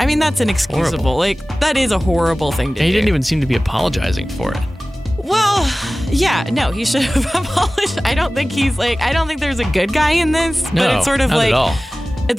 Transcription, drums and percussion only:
0.11 closed hi-hat
0.22 open hi-hat, cabasa
0.37 closed hi-hat, cabasa
0.48 kick, clap, closed hi-hat, cabasa
0.73 open hi-hat, cabasa, high woodblock
0.87 closed hi-hat, cabasa
0.99 kick, closed hi-hat, cabasa
1.24 open hi-hat, cabasa
1.38 closed hi-hat, cabasa
1.49 kick, clap, closed hi-hat, cabasa
1.75 open hi-hat, cabasa, high woodblock
1.89 kick, closed hi-hat, cabasa
2.00 kick, closed hi-hat, cabasa
2.14 closed hi-hat
2.26 open hi-hat, cabasa
2.40 closed hi-hat, cabasa
2.51 kick, clap, closed hi-hat, cabasa
2.66 closed hi-hat, high woodblock
2.77 open hi-hat, cabasa
2.91 closed hi-hat, cabasa
3.01 kick, closed hi-hat, cabasa
3.27 open hi-hat, cabasa
3.41 closed hi-hat, cabasa
3.53 kick, clap, closed hi-hat, cabasa
3.79 clap, open hi-hat, cabasa, high woodblock
3.92 kick, closed hi-hat, cabasa
4.04 kick, closed hi-hat, cabasa
4.18 closed hi-hat
4.29 open hi-hat, cabasa
4.43 closed hi-hat, cabasa
4.55 kick, clap, closed hi-hat, cabasa
4.80 open hi-hat, cabasa, high woodblock
4.94 closed hi-hat, cabasa
5.06 kick, closed hi-hat, cabasa
5.31 open hi-hat, cabasa
5.45 closed hi-hat, cabasa
5.56 kick, clap, closed hi-hat, cabasa
5.81 open hi-hat, cabasa, high woodblock
5.96 kick, closed hi-hat, cabasa
6.07 kick, closed hi-hat, cabasa
6.21 closed hi-hat
6.32 open hi-hat, cabasa
6.46 closed hi-hat, cabasa
6.58 kick, clap, closed hi-hat, cabasa
6.72 high woodblock
6.83 open hi-hat, cabasa
6.97 closed hi-hat, cabasa
7.09 kick, closed hi-hat, cabasa
7.34 open hi-hat, cabasa
7.48 closed hi-hat, cabasa
7.60 kick, clap, closed hi-hat, cabasa
7.85 clap, open hi-hat, cabasa, high woodblock
7.99 kick, closed hi-hat, cabasa
8.10 kick, closed hi-hat, cabasa
8.24 closed hi-hat
8.36 open hi-hat, cabasa
8.50 closed hi-hat, cabasa
8.61 kick, clap, closed hi-hat, cabasa
8.87 open hi-hat, cabasa, high woodblock
9.00 closed hi-hat, cabasa
9.12 kick, closed hi-hat, cabasa
9.26 closed hi-hat
9.38 open hi-hat, cabasa
9.51 closed hi-hat, cabasa
9.63 kick, clap, closed hi-hat, cabasa
9.77 closed hi-hat
9.88 open hi-hat, cabasa, high woodblock
10.02 kick, closed hi-hat, cabasa
10.14 closed hi-hat, cabasa
10.28 closed hi-hat
10.39 open hi-hat, cabasa, high woodblock
10.53 closed hi-hat, cabasa
10.64 clap, closed hi-hat, cabasa
10.79 closed hi-hat, high woodblock
10.90 open hi-hat, cabasa
11.04 clap, closed hi-hat, cabasa
11.16 kick, closed hi-hat, cabasa
11.41 open hi-hat, cabasa
11.55 closed hi-hat, cabasa
11.66 kick, clap, closed hi-hat, cabasa
11.92 clap, open hi-hat, cabasa, high woodblock
12.05 kick, closed hi-hat, cabasa
12.17 kick, closed hi-hat, cabasa

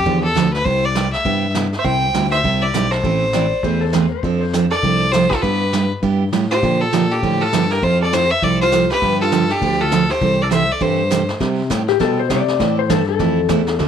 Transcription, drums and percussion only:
0.06 brush sweep, kick
0.36 snare, hi-hat pedal
0.54 snare
0.65 brush sweep, kick
0.95 snare, hi-hat pedal
1.13 snare
1.25 brush sweep, kick
1.55 snare, hi-hat pedal
1.73 snare
1.84 brush sweep, kick
2.14 snare, hi-hat pedal
2.32 snare
2.44 brush sweep, kick
2.74 snare, hi-hat pedal
2.92 snare
3.04 brush sweep, kick
3.33 snare, hi-hat pedal
3.63 brush sweep, kick
3.93 snare, hi-hat pedal
4.23 brush sweep, kick
4.53 snare, hi-hat pedal
4.71 snare
4.83 brush sweep, kick
5.13 snare, hi-hat pedal
5.31 kick, snare
5.43 brush sweep, kick
5.73 snare, hi-hat pedal
6.03 brush sweep, kick
6.32 snare, hi-hat pedal
6.50 snare
6.63 brush sweep, kick
6.93 snare, hi-hat pedal
7.11 snare
7.23 brush sweep, kick
7.53 snare, hi-hat pedal
7.70 snare
7.83 brush sweep, kick
8.13 snare, hi-hat pedal
8.42 brush sweep, kick
8.72 snare, hi-hat pedal
8.90 snare
9.02 brush sweep, kick
9.32 snare, hi-hat pedal
9.49 snare
9.61 brush sweep, kick
9.91 snare, hi-hat pedal
10.09 snare
10.21 brush sweep, kick
10.51 snare, hi-hat pedal
10.81 brush sweep, kick
11.11 snare, hi-hat pedal
11.29 snare
11.40 brush sweep, kick, snare
11.70 kick, snare, hi-hat pedal
11.88 snare
12.00 brush sweep, kick, snare
12.30 kick, snare, hi-hat pedal
12.48 snare
12.60 brush sweep, kick, snare
12.90 kick, snare, hi-hat pedal
13.19 brush sweep, kick, snare
13.49 kick, snare, hi-hat pedal
13.67 snare
13.79 brush sweep, kick, snare

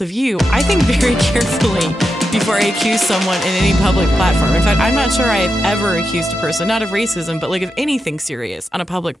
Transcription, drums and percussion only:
0.40 kick, snare
0.60 closed hi-hat
0.71 closed hi-hat
0.81 kick, snare
1.01 open hi-hat
1.21 kick, snare
1.41 closed hi-hat
1.61 kick, snare
1.81 closed hi-hat
2.01 kick, snare
2.21 snare, closed hi-hat
2.32 closed hi-hat
2.42 kick, snare
2.62 snare, open hi-hat
2.82 kick, snare
2.93 snare
3.02 snare, closed hi-hat
3.13 snare
3.22 kick, snare
3.33 snare
3.42 kick, crash

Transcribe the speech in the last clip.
of you, I think very carefully before I accuse someone in any public platform. In fact, I'm not sure I have ever accused a person, not of racism, but like of anything serious on a public